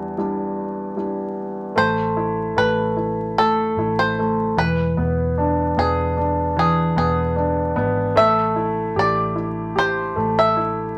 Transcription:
Already playing: E2 G3 D4 E4 G4
0.18 G3 D4 E4
0.96 G3 D4 E4
1.76 A1 A3 C5
2.17 E4
2.56 A1 A3 B4
2.97 E4
3.38 A3 A4
3.77 A1 E4
3.99 C5
4.19 A3
4.57 E1 E3 B4
4.97 E1 B3
5.38 D4
5.77 E1 B3 G#4
6.17 D4
6.57 E3 G#4
6.96 E1 B3 G#4
7.36 D4
7.76 G#1 B3
8.16 A1 A3 E5
8.56 E4
8.96 A1 G4 D5
9.36 E4
9.76 G4 C5
10.16 A1 A3
10.39 E5
10.57 E4

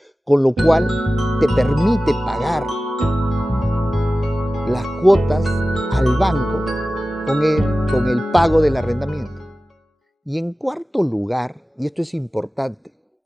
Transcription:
0.57 A1 A3 B3 F#4 A4 B4 F#6
0.62 C#5
0.89 F#4 E6
1.06 G#1
1.18 B4 C#6
1.48 A1 F#4 B5
1.77 B4 A5
2.08 F#4 B5
2.40 B4
2.69 F#4 C#6
2.99 G#1 G#3 B3 E4 C#5 E6
3.03 G#4 C#5
3.31 G#4
3.50 B1
3.62 A1 C#5
3.93 G#1 G#4
4.23 C#5
4.54 G#4
4.84 C#5
5.13 F#1 F#3 A3 E4 G#4
5.18 B4
5.45 F#3 C#5 F#6
5.75 A4 E6
5.92 B1
6.06 C#5 C#6
6.35 A1 A4
6.66 A3 E4 G#4 B4 C#5 G#6
6.97 A4
7.27 C#5 E6
7.56 G#1 F#3 G#3 D4 F#4
7.61 G#3 C#5
7.88 G#3 C#5 F#6
8.18 G#4
8.36 F#1
8.48 G#1 C#5
8.79 F#1 G#4
9.09 B4
9.25 C#5
9.40 G#4
9.70 C#5
10.01 G#4

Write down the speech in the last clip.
con lo cual te permite pagar las cuotas al banco con el, con el pago del arrendamiento. Y en cuarto lugar, y esto es importante,